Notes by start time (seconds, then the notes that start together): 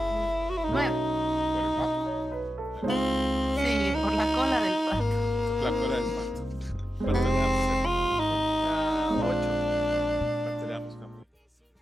Already playing: F#1 A3 C#4 E4 G#4 A#4
0.50 F#4
0.57 E4
0.64 D#4
0.68 B1 A3
0.73 C#4 D#4 E4 F#4
0.81 D#4
1.76 B1 D#5
2.06 C#5
2.31 B4
2.58 A4
2.82 C#2 G#3 D#4 C5
2.88 C4 F4
3.58 C#4
3.94 D#4
4.61 muted upright bass stroke
4.92 G#1
5.00 A#3
5.65 C4 D#4
6.33 C2
6.69 F#1
7.00 G#3 C4
7.06 F1 D#4
7.12 C4 G4
7.86 F4
8.10 G#1
8.20 D#4
9.10 G#3 C4
9.15 A#1 D4
9.22 D4 F4
10.21 A#2